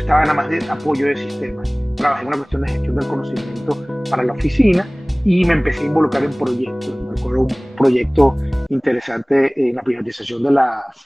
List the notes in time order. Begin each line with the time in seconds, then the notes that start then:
Already playing: G#1 G#2 G#3 F#4 B4
0.25 G#2 G#3 F#4 B4, closed hi-hat
0.60 cross-stick, snare, closed hi-hat
0.80 closed hi-hat
0.95 closed hi-hat
1.14 G#2 G#3 F#4 B4
1.30 closed hi-hat
1.48 muted fingered electric bass stroke
1.64 B1, closed hi-hat
1.98 cross-stick, snare, closed hi-hat
2.33 closed hi-hat
2.52 D2
2.66 C#2 C#3 G#3 E4 B4, closed hi-hat
3.00 C#3 G#3 E4 B4, closed hi-hat
3.36 cross-stick, snare, closed hi-hat
3.56 closed hi-hat
3.71 closed hi-hat
3.88 C#3 G#3 E4 B4
4.06 closed hi-hat
4.39 G#1, closed hi-hat
4.73 cross-stick, snare, closed hi-hat
5.08 B1, closed hi-hat
5.42 G#1 G#2 G#3 F#4 B4, closed hi-hat
5.76 G#2 G#3 F#4 B4, closed hi-hat
6.12 cross-stick, snare, closed hi-hat
6.32 closed hi-hat
6.47 closed hi-hat
6.66 G#2 G#3 F#4 B4
6.81 closed hi-hat
7.00 muted fingered electric bass stroke
7.15 B1, closed hi-hat
7.49 cross-stick, snare, closed hi-hat
7.85 closed hi-hat
8.03 D2
8.18 C#2 C#3 G#3 E4 B4, kick, closed hi-hat, shaker
8.37 shaker
8.52 C#3 G#3 E4 B4, kick, closed hi-hat, shaker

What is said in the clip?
estaba nada más de apoyo de sistemas. Trabajé en una cuestión de gestión del conocimiento para la oficina y me empecé a involucrar en proyectos. Me acuerdo un proyecto interesante en la privatización de la,